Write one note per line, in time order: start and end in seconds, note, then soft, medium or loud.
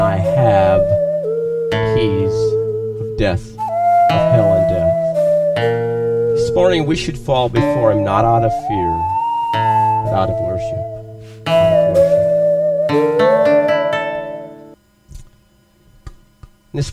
0.00 0.75 D3 soft
0.00 2.70 E3 soft
0.00 0.24 D4 soft
0.00 0.50 E4 soft
0.00 0.75 A4 soft
0.00 0.21 E5 medium
0.23 1.26 D5 medium
1.24 1.77 A#4 medium
1.72 4.61 A2 medium
1.72 3.21 A4 medium
3.59 3.70 A5 medium
3.68 4.20 F5 loud
4.09 7.04 E3 medium
4.18 4.29 D#5 medium
4.29 5.11 E5 medium
5.14 5.57 D5 medium
5.56 7.57 A#2 medium
5.61 7.05 A#4 medium
7.56 10.51 D3 soft
7.61 8.12 D5 medium
8.10 8.61 F5 medium
8.60 9.11 A5 medium
9.10 9.56 A#5 medium
9.53 12.43 A2 medium
9.53 10.04 A5 medium
10.06 10.96 E5 medium
11.46 14.45 E3 medium
11.46 11.78 E5 loud
11.78 11.93 D5 loud
11.95 12.09 C#5 medium
12.09 12.88 D5 medium
12.89 14.74 D3 soft
12.89 13.40 A#4 medium
13.19 14.74 A3 soft
13.40 14.41 D5 medium
13.45 14.74 D4 soft
13.68 14.74 E4 soft
13.93 14.74 A4 soft